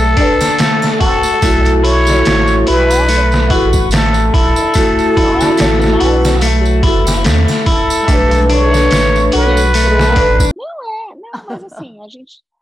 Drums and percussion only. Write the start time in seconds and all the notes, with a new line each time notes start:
0.00 tambourine
0.17 kick, open hi-hat
0.41 snare, tambourine, triangle
0.58 snare, open hi-hat, tambourine
0.82 snare, tambourine, triangle
1.01 kick, open hi-hat
1.23 tambourine
1.42 kick, open hi-hat, tambourine
1.65 closed hi-hat, tambourine
1.84 open hi-hat
2.06 snare, tambourine
2.25 snare, open hi-hat, tambourine
2.48 tambourine
2.67 open hi-hat
2.91 tambourine
3.08 open hi-hat, tambourine
3.32 snare, tambourine
3.50 kick, open hi-hat
3.73 kick, tambourine
3.91 snare, open hi-hat, tambourine
4.14 tambourine
4.34 kick, open hi-hat
4.56 tambourine
4.74 kick, open hi-hat, tambourine
4.99 tambourine
5.17 kick, open hi-hat
5.41 snare, tambourine
5.57 snare, open hi-hat, tambourine
5.81 snare, tambourine
6.00 open hi-hat
6.25 snare, tambourine, triangle
6.41 open hi-hat, tambourine
6.65 tambourine
6.83 kick, open hi-hat
7.07 snare, tambourine, triangle
7.24 snare, open hi-hat, tambourine
7.48 snare, tambourine, triangle
7.66 kick, open hi-hat
7.90 tambourine
8.08 kick, open hi-hat, tambourine
8.31 closed hi-hat, tambourine
8.49 open hi-hat
8.74 snare, tambourine
8.91 snare, open hi-hat, tambourine
9.16 tambourine
9.32 open hi-hat
9.57 tambourine
9.74 open hi-hat, tambourine
9.99 snare, tambourine
10.16 kick, open hi-hat
10.40 kick, tambourine